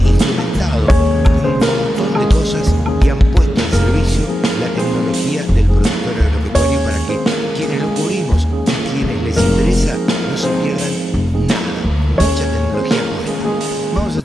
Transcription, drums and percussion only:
0.19 snare loud
0.19 closed hi-hat medium
0.19 shaker medium
0.38 high woodblock medium
0.54 shaker medium
0.90 kick loud
0.90 closed hi-hat medium
0.90 shaker medium
1.25 kick medium
1.25 high woodblock medium
1.25 shaker medium
1.60 snare loud
1.60 closed hi-hat medium
1.60 shaker medium
1.96 shaker medium
1.96 shaker soft
2.15 high woodblock medium
2.30 kick loud
2.30 closed hi-hat medium
2.30 shaker medium
2.66 shaker medium
2.68 shaker medium
2.86 high woodblock medium
3.02 kick medium
3.02 shaker medium
3.21 kick medium
3.36 kick loud
3.36 shaker medium
3.57 snare loud
3.73 closed hi-hat medium
4.08 closed hi-hat medium
4.44 snare loud
4.44 closed hi-hat medium
4.79 closed hi-hat soft
5.14 closed hi-hat medium
5.84 snare loud
5.84 closed hi-hat medium
6.55 closed hi-hat medium
6.91 closed hi-hat medium
7.26 snare loud
7.26 closed hi-hat medium
7.62 closed hi-hat soft
7.96 closed hi-hat medium
8.66 snare loud
8.66 closed hi-hat medium
9.38 closed hi-hat medium
9.73 closed hi-hat medium
10.08 snare loud
10.08 closed hi-hat medium
10.44 closed hi-hat soft
10.78 closed hi-hat medium
11.49 snare loud
11.49 closed hi-hat medium
12.20 closed hi-hat medium
12.91 snare loud
12.91 closed hi-hat medium
13.26 closed hi-hat soft
13.61 closed hi-hat medium

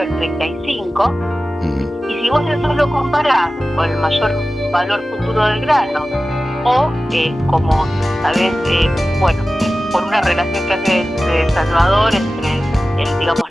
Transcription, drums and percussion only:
7.09 snare soft
7.25 high tom medium
7.40 mid tom medium
7.58 floor tom medium
7.71 kick loud
7.71 crash medium
7.71 tambourine medium
8.02 closed hi-hat medium
8.02 tambourine soft
8.22 tambourine soft
8.34 snare loud
8.34 closed hi-hat medium
8.34 tambourine medium
8.65 closed hi-hat medium
8.65 tambourine soft
8.82 kick medium
8.97 closed hi-hat loud
9.14 tambourine soft
9.28 kick medium
9.28 closed hi-hat medium
9.28 tambourine soft
9.47 tambourine soft
9.60 snare loud
9.60 closed hi-hat medium
9.60 tambourine medium
9.91 closed hi-hat medium
9.91 tambourine medium
10.08 tambourine soft
10.23 closed hi-hat medium
10.23 tambourine soft
10.54 closed hi-hat medium
10.54 tambourine soft
10.85 snare loud
10.85 closed hi-hat medium
10.85 tambourine medium
11.18 closed hi-hat medium
11.18 tambourine medium
11.49 kick loud
11.49 closed hi-hat loud
11.66 tambourine soft
11.80 kick medium
11.80 closed hi-hat medium
11.80 tambourine soft
12.11 snare loud
12.11 closed hi-hat medium
12.11 tambourine medium
12.43 closed hi-hat medium
12.43 tambourine medium
12.62 snare soft
12.74 kick loud
12.74 closed hi-hat medium
12.74 tambourine soft
13.05 closed hi-hat medium
13.05 tambourine soft
13.23 tambourine soft
13.36 closed hi-hat loud
13.36 tambourine medium

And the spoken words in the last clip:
al 35. Y si vos eso lo comparás con el mayor valor futuro del grano, o eh, como sabés, eh, bueno, por una relación que hace Salvador entre, el, digamos,